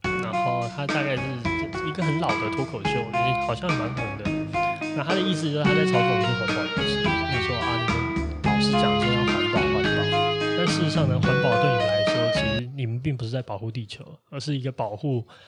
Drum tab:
HH |xxxxx|xxxxx|xxxxx|xxxxx|
SD |---r-|---r-|---r-|---r-|
BD |o---o|oo---|o---o|oo---|

HH |xxxxx|xxxxx|xxxxx|xxxxx|
SD |---r-|---r-|---r-|---r-|
BD |o---o|o---o|o---o|o---o|

HH |xxxxx|
SD |---r-|
BD |o---o|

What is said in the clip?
然后他大概是这一个很老的脱口秀，好像蛮红的。那他的意思就是他在嘲讽一些环保人士，他说啊，你们老是讲说要环保环保，但事实上呢，环保对你们来说，其实你们并不是在保护地球，而是一个保护